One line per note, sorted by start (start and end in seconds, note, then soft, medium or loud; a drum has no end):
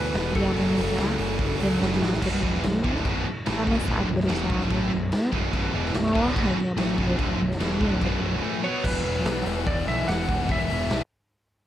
0.00 0.12 D2 medium
0.00 0.13 E2 medium
0.00 0.33 E2 medium
0.00 0.14 B2 medium
0.00 0.34 B2 loud
0.00 0.15 E3 loud
0.00 0.35 E3 loud
0.00 0.35 B4 medium
0.14 0.32 E1 medium
0.14 0.34 E2 loud
0.14 0.34 B2 loud
0.14 0.35 E3 loud
0.14 snare loud
0.14 open hi-hat medium
0.35 0.53 F#1 medium
0.35 0.55 F#2 loud
0.35 0.56 C#3 loud
0.35 0.56 F#3 loud
0.35 1.98 A4 medium
0.35 kick loud
0.35 open hi-hat medium
0.56 0.74 F#1 medium
0.56 0.76 F#2 loud
0.56 0.76 C#3 loud
0.56 0.77 F#3 loud
0.56 open hi-hat medium
0.77 0.95 F#1 medium
0.77 0.96 F#2 medium
0.77 0.97 C#3 medium
0.77 0.98 F#3 medium
0.77 open hi-hat medium
0.97 1.16 C#2 loud
0.97 1.17 F#2 medium
0.97 1.18 C#3 medium
0.97 1.19 F#3 medium
0.97 snare loud
0.97 open hi-hat medium
1.09 snare soft
1.18 1.36 F#1 loud
1.18 1.37 F#2 loud
1.18 1.38 C#3 loud
1.18 1.39 F#3 loud
1.18 open hi-hat medium
1.38 1.57 F#1 medium
1.38 1.59 F#2 medium
1.38 1.59 C#3 medium
1.38 1.60 F#3 medium
1.38 kick loud
1.38 open hi-hat medium
1.60 1.78 C#2 medium
1.60 1.78 F#2 medium
1.60 1.79 C#3 medium
1.60 1.79 F#3 loud
1.60 open hi-hat medium
1.80 1.99 F#1 medium
1.80 2.00 F#2 loud
1.80 2.01 C#3 loud
1.80 2.01 F#3 loud
1.80 snare medium
1.92 snare medium
2.01 2.20 A1 medium
2.01 2.21 F#2 medium
2.01 2.21 C#3 medium
2.01 2.22 F#3 loud
2.01 snare medium
2.13 snare medium
2.22 2.42 B0 medium
2.22 2.42 B1 medium
2.22 2.43 F#2 medium
2.22 2.43 B2 loud
2.22 kick loud
2.22 crash loud
2.22 crash medium
2.43 2.62 E1 loud
2.43 2.63 E2 medium
2.43 2.63 B2 loud
2.43 2.64 E3 loud
2.43 kick loud
2.54 snare soft
2.63 2.84 B0 medium
2.63 2.81 B1 medium
2.63 2.81 F#2 medium
2.63 snare loud
2.63 crash medium
2.84 3.04 D1 loud
2.84 3.05 D2 medium
2.84 3.05 A2 loud
2.84 3.05 D3 loud
2.84 kick loud
2.96 snare soft
3.05 3.25 B0 loud
3.05 3.26 B1 medium
3.05 3.26 F#2 loud
3.05 3.26 B2 medium
3.05 kick loud
3.05 crash medium
3.26 muted distorted electric guitar stroke medium
3.26 muted overdriven electric guitar stroke medium
3.26 muted picked electric bass stroke soft
3.46 3.66 A1 medium
3.46 3.67 A2 medium
3.46 3.67 E3 loud
3.46 3.68 A3 loud
3.46 snare loud
3.46 crash medium
3.67 3.86 B0 medium
3.67 3.87 B1 medium
3.67 3.88 F#2 loud
3.67 3.88 B2 loud
3.67 kick loud
3.88 4.07 D1 medium
3.88 4.08 D2 loud
3.88 4.08 A2 loud
3.88 4.09 D3 loud
3.88 kick loud
3.88 crash medium
4.08 4.28 B0 medium
4.08 4.25 B1 medium
4.08 4.26 F#2 medium
4.20 snare soft
4.29 4.49 E1 medium
4.29 4.49 E2 medium
4.29 4.50 B2 loud
4.29 4.50 E3 loud
4.29 snare loud
4.29 crash medium
4.50 4.70 C#1 loud
4.50 4.70 C#2 medium
4.50 4.70 G#2 loud
4.50 4.71 C#3 loud
4.50 kick loud
4.61 snare soft
4.70 4.90 A1 loud
4.70 4.91 A2 loud
4.70 4.91 E3 loud
4.70 4.91 A3 loud
4.70 kick loud
4.70 crash medium
4.91 5.11 B0 medium
4.91 5.08 B1 medium
4.91 5.08 F#2 medium
5.12 snare loud
5.12 crash medium
5.33 5.52 B0 loud
5.33 5.52 B1 medium
5.33 5.53 F#2 loud
5.33 5.53 B2 loud
5.33 kick loud
5.53 5.73 B0 medium
5.53 5.73 B1 medium
5.53 5.74 F#2 loud
5.53 5.73 B2 loud
5.53 kick loud
5.53 crash medium
5.74 5.93 E1 loud
5.74 5.94 E2 medium
5.74 5.94 B2 medium
5.74 5.95 E3 loud
5.86 snare soft
5.94 6.14 B0 medium
5.94 6.11 B1 medium
5.94 6.11 F#2 medium
5.94 snare loud
5.94 crash medium
6.15 6.35 D1 loud
6.15 6.35 D2 medium
6.15 6.36 A2 loud
6.15 6.36 D3 loud
6.15 kick loud
6.27 snare soft
6.35 6.55 B0 medium
6.35 6.54 B1 medium
6.35 6.56 F#2 loud
6.35 6.56 B2 loud
6.35 kick loud
6.35 crash medium
6.56 muted overdriven electric guitar stroke medium
6.56 muted picked electric bass stroke soft
6.56 muted distorted electric guitar stroke medium
6.77 6.96 A1 loud
6.77 6.97 A2 loud
6.77 6.98 E3 loud
6.77 6.98 A3 loud
6.77 snare loud
6.77 crash medium
6.97 7.18 B0 loud
6.97 7.18 B1 loud
6.97 7.18 F#2 medium
6.97 7.19 B2 loud
6.97 kick loud
7.18 7.38 D1 medium
7.18 7.39 D2 medium
7.18 7.39 A2 loud
7.18 7.39 D3 loud
7.18 kick loud
7.18 crash medium
7.40 7.59 B0 medium
7.40 7.57 B1 medium
7.40 7.57 F#2 medium
7.51 snare soft
7.60 7.79 E1 loud
7.60 7.80 E2 medium
7.60 7.81 B2 loud
7.60 7.81 E3 loud
7.60 snare loud
7.60 crash medium
7.81 8.00 D1 loud
7.81 8.01 D2 medium
7.81 8.02 A2 medium
7.81 8.02 D3 loud
7.81 kick loud
8.01 8.40 B0 medium
8.01 8.42 B1 medium
8.01 8.42 F#2 loud
8.01 8.43 B2 medium
8.01 kick loud
8.01 crash medium
8.42 8.63 A2 loud
8.42 8.63 E3 loud
8.42 8.63 A3 loud
8.64 8.83 B2 medium
8.64 8.84 F#3 loud
8.64 8.84 B3 loud
8.64 8.85 C#5 medium
8.84 9.02 E1 loud
8.84 9.04 E2 medium
8.84 9.04 B2 loud
8.84 9.05 E3 loud
8.84 9.69 B4 medium
8.84 kick loud
8.84 crash loud
9.04 9.23 E1 medium
9.04 9.24 E2 medium
9.04 9.24 B2 medium
9.04 9.26 E3 medium
9.04 open hi-hat medium
9.25 9.43 B1 loud
9.25 9.45 E2 medium
9.25 9.45 B2 medium
9.25 9.47 E3 medium
9.25 snare loud
9.25 open hi-hat medium
9.45 9.63 E1 medium
9.45 9.65 E2 loud
9.45 9.65 B2 loud
9.45 9.66 E3 loud
9.45 open hi-hat medium
9.66 9.85 E1 medium
9.66 9.85 E2 medium
9.66 9.86 B2 medium
9.66 9.86 E3 medium
9.66 9.88 D5 loud
9.66 kick loud
9.66 open hi-hat medium
9.86 10.05 B1 medium
9.86 10.06 E2 medium
9.86 10.07 B2 medium
9.86 10.08 E3 loud
9.86 10.09 E5 medium
9.86 open hi-hat medium
10.07 10.26 E1 medium
10.07 10.27 E2 loud
10.07 10.28 B2 loud
10.07 10.29 E3 loud
10.07 10.50 F#5 loud
10.07 snare loud
10.07 open hi-hat medium
10.29 10.46 E1 loud
10.29 10.48 E2 medium
10.29 10.49 B2 loud
10.29 10.50 E3 loud
10.29 kick medium
10.29 open hi-hat medium
10.49 10.67 E1 loud
10.49 10.69 E2 loud
10.49 10.70 B2 loud
10.49 10.71 E3 loud
10.49 11.04 E5 loud
10.49 kick loud
10.49 open hi-hat medium
10.70 10.88 E1 medium
10.70 10.89 E2 medium
10.70 10.90 B2 medium
10.70 10.90 E3 medium
10.70 open hi-hat medium
10.90 11.04 B1 medium
10.90 11.04 E2 loud
10.90 11.04 B2 medium
10.90 11.04 E3 loud
10.90 snare loud
10.90 open hi-hat medium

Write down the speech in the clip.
ia menyerah dan memilih berhenti karena saat berusaha mengingat malah hanya menimbulkan nyeri yang berdenyut-denyut sangat hebat di kepalanya.